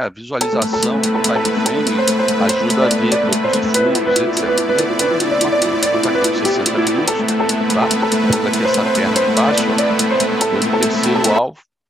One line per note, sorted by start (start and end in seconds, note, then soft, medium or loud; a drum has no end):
0.41 11.38 A3 medium
0.41 11.38 B3 medium
0.41 11.38 C4 medium
0.41 11.38 E4 medium
0.41 0.51 A4 medium
0.41 3.73 B4 medium
0.41 closed hi-hat medium
0.52 0.60 A3 medium
0.62 0.72 A3 medium
0.62 closed hi-hat soft
0.73 0.82 A4 medium
0.83 0.92 A3 medium
0.83 closed hi-hat medium
0.94 1.02 A3 medium
1.03 1.14 A3 medium
1.03 closed hi-hat soft
1.15 1.23 A4 medium
1.24 1.34 A3 medium
1.24 closed hi-hat medium
1.36 1.44 A4 medium
1.45 1.55 A3 medium
1.45 closed hi-hat soft
1.56 1.65 A3 medium
1.66 1.76 A4 medium
1.66 closed hi-hat medium
1.77 1.85 A3 medium
1.87 1.97 A3 medium
1.87 closed hi-hat soft
1.98 2.07 C5 medium
2.08 2.18 A3 medium
2.08 closed hi-hat medium
2.19 2.27 C5 medium
2.28 2.38 A3 medium
2.28 closed hi-hat medium
2.40 2.48 A3 medium
2.49 2.59 C5 medium
2.49 closed hi-hat medium
2.61 2.69 A3 medium
2.70 2.80 A3 medium
2.70 closed hi-hat medium
2.81 2.90 D5 medium
2.91 3.01 A3 medium
2.91 closed hi-hat medium
3.02 3.11 A3 medium
3.12 3.22 D5 medium
3.12 closed hi-hat soft
3.23 3.31 A3 medium
3.33 3.43 A3 medium
3.33 closed hi-hat medium
3.44 3.52 C5 medium
3.53 3.63 A3 medium
3.53 closed hi-hat soft
3.65 3.73 A3 medium
3.74 3.84 B4 medium
3.74 7.07 D5 medium
3.74 closed hi-hat medium
3.85 3.93 E4 medium
3.95 4.05 E4 medium
3.95 closed hi-hat soft
4.06 4.15 B4 medium
4.16 4.26 E4 medium
4.16 closed hi-hat medium
4.27 4.35 E4 medium
4.37 4.47 E4 medium
4.37 closed hi-hat soft
4.48 4.57 B4 medium
4.58 4.68 E4 medium
4.58 closed hi-hat medium
4.69 4.77 B4 medium
4.78 4.88 E4 medium
4.78 closed hi-hat soft
4.90 4.98 E4 medium
4.99 5.09 B4 medium
4.99 closed hi-hat medium
5.11 5.19 E4 medium
5.20 5.30 E4 medium
5.20 closed hi-hat soft
5.31 5.40 D5 medium
5.41 5.51 E4 medium
5.41 closed hi-hat medium
5.52 5.61 D5 medium
5.62 5.72 E4 medium
5.62 closed hi-hat soft
5.73 5.82 E4 medium
5.83 5.93 D5 medium
5.83 closed hi-hat medium
5.94 6.02 E4 medium
6.03 6.14 E4 medium
6.03 closed hi-hat soft
6.15 6.23 B4 medium
6.24 6.34 E4 medium
6.24 closed hi-hat medium
6.36 6.44 E4 medium
6.45 6.55 G4 medium
6.45 closed hi-hat soft
6.56 6.64 E4 medium
6.66 6.76 E4 medium
6.66 closed hi-hat medium
6.77 6.85 E4 medium
6.87 6.97 E4 medium
6.87 closed hi-hat soft
6.98 7.07 E4 medium
7.08 7.18 A4 medium
7.08 10.40 B4 medium
7.08 closed hi-hat medium
7.19 7.27 A3 medium
7.28 7.39 A3 medium
7.28 closed hi-hat soft
7.40 7.48 A4 medium
7.49 7.59 A3 medium
7.49 closed hi-hat medium
7.61 7.69 A3 medium
7.70 7.80 A3 medium
7.70 closed hi-hat soft
7.81 7.90 A4 medium
7.91 8.01 A3 medium
7.91 closed hi-hat medium
8.02 8.11 A4 medium
8.12 8.22 A3 medium
8.12 closed hi-hat soft
8.23 8.32 A3 medium
8.33 8.43 A4 medium
8.33 closed hi-hat medium
8.44 8.52 A3 medium
8.53 8.64 A3 medium
8.53 closed hi-hat soft
8.65 8.73 C5 medium
8.74 8.84 A3 medium
8.74 closed hi-hat medium
8.86 8.94 C5 medium
8.95 9.05 A3 medium
8.95 closed hi-hat soft
9.06 9.15 A3 medium
9.16 9.26 C5 medium
9.16 closed hi-hat medium
9.27 9.35 A3 medium
9.37 9.47 A3 medium
9.37 closed hi-hat soft
9.48 9.57 D5 medium
9.58 9.67 A3 medium
9.58 closed hi-hat medium
9.69 9.77 A3 medium
9.78 9.89 D5 medium
9.78 closed hi-hat soft
9.90 9.98 A3 medium
9.99 10.09 A3 medium
9.99 closed hi-hat medium
10.11 10.19 C5 medium
10.20 10.30 A3 medium
10.20 closed hi-hat soft
10.32 10.40 A3 medium
10.41 10.51 A4 medium
10.41 11.38 E5 medium
10.41 closed hi-hat medium
10.52 10.60 A3 medium
10.62 10.72 A3 medium
10.62 closed hi-hat soft
10.73 10.82 A4 medium
10.83 10.92 A3 medium
10.83 closed hi-hat medium
10.94 11.02 A3 medium
11.03 11.14 A3 medium
11.03 closed hi-hat soft
11.15 11.23 A4 medium
11.24 11.34 A3 medium
11.24 closed hi-hat medium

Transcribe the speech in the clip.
A visualização do time frame ajuda a ver topos e fundos, etc. Mas é tudo a mesma coisa. Então, está aqui nos 60 minutos, tá? Temos aqui essa perna de baixo, ó. Foi no terceiro alvo,